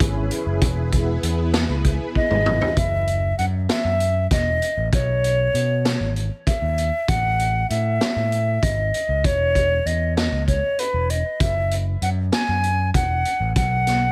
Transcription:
Already playing: analog synth pad C#4 E4 G#4 B4
0.00 picked electric bass G#1, kick, closed hi-hat
0.31 closed hi-hat
0.47 picked electric bass F#1
0.61 picked electric bass E1, analog synth pad B3 E4 G#4 B4, kick, closed hi-hat
0.92 kick, closed hi-hat
1.23 picked electric bass E2, closed hi-hat
1.54 snare, closed hi-hat
1.69 picked electric bass C#2
1.84 kick, closed hi-hat
2.15 flute D#5, kick
2.30 picked electric bass G#1, mid tom
2.46 mid tom
2.61 floor tom
2.77 picked electric bass F#1, flute E5, kick, closed hi-hat
3.07 closed hi-hat
3.38 picked electric bass F#2, flute F#5, closed hi-hat
3.69 flute E5, snare, closed hi-hat
3.85 picked electric bass F#2
4.00 closed hi-hat
4.31 picked electric bass E1, flute D#5, kick, snare, closed hi-hat
4.62 closed hi-hat
4.77 picked electric bass A1
4.93 picked electric bass B1, flute C#5, kick, closed hi-hat
5.24 closed hi-hat
5.54 picked electric bass B2, closed hi-hat
5.85 snare, closed hi-hat
6.01 picked electric bass G#1
6.16 closed hi-hat
6.47 flute E5, kick, closed hi-hat
6.62 picked electric bass D#2
6.78 closed hi-hat
7.08 picked electric bass A1, flute F#5, kick, closed hi-hat
7.39 closed hi-hat
7.70 picked electric bass A2, flute E5, closed hi-hat
8.01 snare, closed hi-hat
8.16 picked electric bass A2
8.32 closed hi-hat
8.63 picked electric bass G#1, flute D#5, kick, closed hi-hat
8.94 closed hi-hat
9.09 picked electric bass C#2
9.24 picked electric bass E1, flute C#5, kick, closed hi-hat
9.55 kick, closed hi-hat
9.86 picked electric bass E2, flute D#5, closed hi-hat
10.17 flute D#5, snare, closed hi-hat
10.32 picked electric bass C#2
10.48 flute C#5, kick, closed hi-hat
10.79 flute B4, closed hi-hat
10.94 picked electric bass E1
11.10 flute D#5, closed hi-hat
11.40 picked electric bass F#1, flute E5, kick, closed hi-hat
11.71 closed hi-hat
12.02 picked electric bass F#2, flute F#5, closed hi-hat
12.32 flute G#5, snare, closed hi-hat
12.49 picked electric bass F#2
12.63 closed hi-hat
12.94 picked electric bass E1, flute F#5, kick, closed hi-hat
13.25 closed hi-hat
13.40 picked electric bass A1
13.56 picked electric bass B1, flute F#5, kick, closed hi-hat
13.87 snare, closed hi-hat

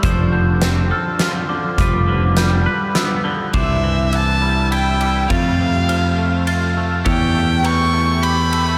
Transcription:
0.03 picked electric bass F1, clean electric guitar F3, pedal steel guitar F3 D4 C5, kick, closed hi-hat
0.32 clean electric guitar D3, glockenspiel G6
0.62 clean electric guitar C4, snare, closed hi-hat
0.91 clean electric guitar A4, glockenspiel F6
1.19 clean electric guitar F4, snare, closed hi-hat
1.49 clean electric guitar D3, glockenspiel D6
1.78 picked electric bass F1, clean electric guitar F3, pedal steel guitar G3 F4 B4, glockenspiel D6, kick, closed hi-hat
2.08 clean electric guitar D3
2.37 clean electric guitar G3, glockenspiel G6, snare, closed hi-hat
2.66 clean electric guitar B4
2.95 clean electric guitar B3, glockenspiel E6, snare, closed hi-hat
3.24 clean electric guitar D3
3.54 picked electric bass C2, clean electric guitar C3, pedal steel guitar E3 D4 C5, glockenspiel D6, kick, ride
3.58 violin E5
3.83 clean electric guitar E3
4.13 clean electric guitar E3, violin A5, glockenspiel E6, ride
4.42 clean electric guitar G3
4.72 clean electric guitar E4, violin G5, glockenspiel E6, ride
5.01 clean electric guitar G3, ride
5.29 picked electric bass F2, clean electric guitar F2, pedal steel guitar A3 F4, violin F5, glockenspiel A6, kick, ride
5.60 clean electric guitar C3
5.88 clean electric guitar F3, glockenspiel F6, ride
6.18 clean electric guitar A3
6.47 clean electric guitar F4, glockenspiel A6, ride
6.77 clean electric guitar A3
7.05 picked electric bass E2, clean electric guitar E3, pedal steel guitar G4 C#5, violin G5, glockenspiel E6, kick, ride
7.35 clean electric guitar A3
7.64 clean electric guitar E3, violin C#6, glockenspiel G6, ride
7.93 clean electric guitar A3
8.23 clean electric guitar G4, violin B5, glockenspiel G6, ride
8.52 clean electric guitar A3, ride

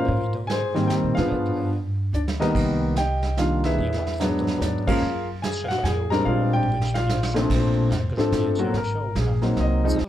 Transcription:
Already playing: grand piano F4 A#4 C5 F5
0.08 upright bass G#2, brush sweep, kick
0.47 grand piano C5 G#5, snare, hi-hat pedal
0.52 grand piano G#4
0.74 grand piano D#3 G3 A#3 C4, snare
0.88 grand piano G4 G5, snare, hi-hat pedal
1.04 upright bass A#2
1.15 upright bass G#2, grand piano F3 B3 D4 F4 G#4 B4 F5, snare
1.31 upright bass G2, brush sweep, kick
2.13 upright bass D2, grand piano D4 D5, hi-hat pedal
2.28 snare
2.40 grand piano D#3 G3 A#3 B3 D#4 G4 A#4 D#5, snare
2.55 upright bass C2, brush sweep, kick, crash
2.96 grand piano G4 D#5 G5, snare, hi-hat pedal
3.23 snare
3.37 grand piano D#3 G3 A#3 D4 F4 F5, snare, hi-hat pedal
3.64 grand piano E4 G#4 B4 E5, snare
3.78 upright bass E2, brush sweep, kick
3.93 snare
4.07 snare
4.20 grand piano F#3 G#3 B3 D4, snare, hi-hat pedal
4.47 snare
4.60 upright bass E2, grand piano D4 D5, snare, hi-hat pedal
4.87 grand piano F3 G#3 A#3 C#4 F4 G#4 A#4 F5, kick, crash
5.02 upright bass F#2, brush sweep
5.42 grand piano G#4 G#5, snare, hi-hat pedal
5.64 grand piano F5
5.68 grand piano F#4 F#5, snare
5.83 upright bass F2, grand piano G#5, snare, hi-hat pedal
5.88 grand piano G#4
6.10 grand piano G3 G#3 C4 D4 A#4 A#5, snare
6.25 upright bass A#1, grand piano F4 G#4 D5 F5, brush sweep, kick
6.53 grand piano G4 D5 G5
6.81 snare
6.94 grand piano F4 D5 F5, snare
7.09 snare, hi-hat pedal
7.23 snare
7.34 grand piano A#2 F3 A3 C4 D4, snare
7.50 upright bass A#1, brush sweep, kick, snare, crash
7.55 grand piano C5
7.91 upright bass F1, kick, snare, hi-hat pedal
8.17 grand piano F3 A3 C4 D4 A4, muted upright bass stroke, snare
8.32 upright bass G1, kick, snare, hi-hat pedal
8.58 grand piano F#3 A#3 C4 F#4
8.74 upright bass G#1, brush sweep, kick, snare
8.78 grand piano A#4
9.15 upright bass A#1, grand piano G#4, kick, snare, hi-hat pedal
9.42 grand piano F#3 A#3 C4 D#4, snare
9.56 upright bass C2, kick, snare
9.61 grand piano D#5
9.84 grand piano F3 G#3 C4 D#4
9.98 upright bass C#2, brush sweep, kick, snare

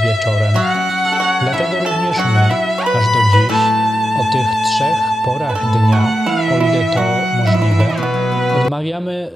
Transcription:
Already playing: guzheng B2, pipa E4, erhu E5
0.54 guzheng F#3, pipa F#4, erhu F#5
0.74 guzheng C#4
0.89 guzheng F#4
1.05 guzheng A4
1.12 pipa A4
1.20 pipa F#4, guzheng C#5
1.52 pipa E4, erhu E5
1.85 pipa A4, erhu A5
2.11 erhu A5
2.16 guzheng F#3, pipa F#4, erhu F#5
2.50 pipa E4, erhu E5
2.78 pipa C#5
2.83 pipa B4, erhu B5
3.33 pipa B4
3.49 guzheng A2, pipa A4, erhu A5
5.49 pipa B4
5.55 cello A3, pipa A4, dizi A5
5.60 erhu A5
5.65 dizi B5
5.74 dizi A5
5.83 dizi B5
5.91 pipa F#4, erhu F#5, dizi A5
5.98 dizi B5
6.06 dizi A5
6.26 cello E3, pipa E4, dizi E5, erhu E5
6.60 pipa E4, dizi E5, erhu E5
6.95 cello F#3, pipa F#4, erhu F#5, dizi F#5 A5
7.45 cello E3, pipa E4, dizi E5, erhu E5
7.54 pipa E4
7.62 pipa E4
7.71 pipa E4
7.80 pipa E4
7.90 pipa E4
7.97 guzheng B2, cello B2, erhu B4, dizi B4
8.03 pipa B3
8.14 guzheng F#3
8.32 guzheng B3
8.49 guzheng C#4
8.64 guzheng F#4, dizi B4

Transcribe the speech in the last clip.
wieczorem. Dlatego również my, aż do dziś, o tych trzech porach dnia, o ile to możliwe, odmawiamy